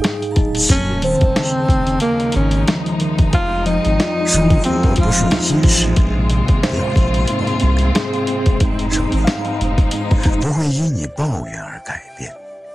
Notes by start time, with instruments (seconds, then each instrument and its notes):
Already playing: tine electric piano G#2 D#4 F5
0.02 tine electric piano G#4, snare, closed hi-hat
0.22 closed hi-hat
0.36 sub bass D1, tine electric piano D#4, kick, closed hi-hat
0.55 closed hi-hat
0.69 sub bass D#1, tine electric piano D#2, string section C#3 F3 G#3 D#4, tenor saxophone C#4, kick, closed hi-hat
1.02 tine electric piano D#3, tenor saxophone C4, closed hi-hat
1.21 sub bass D#1, kick, closed hi-hat
1.36 tine electric piano C#3, snare, closed hi-hat
1.69 sub bass F1, kick, closed hi-hat
1.87 closed hi-hat
2.00 tine electric piano D#2, tenor saxophone A#3, closed hi-hat
2.20 closed hi-hat
2.32 sub bass G#1, tine electric piano D#3, tenor saxophone C#4, closed hi-hat
2.51 closed hi-hat
2.67 tine electric piano F3, snare, closed hi-hat
2.86 closed hi-hat
3.00 tine electric piano D#3, closed hi-hat
3.18 sub bass E1, kick, closed hi-hat
3.33 sub bass F1, tine electric piano F2, string section C4, tenor saxophone F4, kick, closed hi-hat
3.66 tine electric piano F3, tenor saxophone D#4, closed hi-hat
3.85 sub bass G#1, closed hi-hat
4.00 tine electric piano F4, snare, closed hi-hat
4.33 sub bass F1, closed hi-hat
4.50 kick, closed hi-hat
4.64 tine electric piano F2, tenor saxophone C4, closed hi-hat
4.83 kick, closed hi-hat
4.96 sub bass F1, tine electric piano F3, kick, closed hi-hat
5.00 tenor saxophone F4
5.15 closed hi-hat
5.31 tine electric piano D#4, snare, closed hi-hat
5.50 closed hi-hat
5.63 sub bass A1, tine electric piano F3, kick, closed hi-hat
5.82 closed hi-hat
5.96 sub bass A#1, tine electric piano G#2, string section A#3 F4, kick, closed hi-hat
6.29 tine electric piano C3, closed hi-hat
6.48 sub bass G#1, kick, closed hi-hat
6.63 tine electric piano C5, snare, closed hi-hat
6.96 sub bass A#1, kick, closed hi-hat
7.14 closed hi-hat
7.28 tine electric piano G#2, closed hi-hat
7.47 closed hi-hat
7.60 sub bass C2, tine electric piano C4, closed hi-hat
7.79 closed hi-hat
7.95 tine electric piano G#4, snare, closed hi-hat
8.13 closed hi-hat
8.27 tine electric piano C4, closed hi-hat
8.46 sub bass E1, kick, closed hi-hat
8.60 sub bass F1, tine electric piano G#2, string section F3 D#4, kick, closed hi-hat
8.79 closed hi-hat
8.92 tine electric piano D#4, closed hi-hat
9.12 sub bass G#1, closed hi-hat
9.24 tine electric piano F5, snare, closed hi-hat
9.45 closed hi-hat
9.60 sub bass F1, closed hi-hat
9.78 kick, closed hi-hat
9.91 tine electric piano G#2, closed hi-hat
10.11 kick, closed hi-hat
10.23 sub bass F1, tine electric piano D#4, kick, closed hi-hat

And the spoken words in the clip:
皆奉行。生活不顺心时，不要一味抱怨。生活。不会因你抱怨而改变，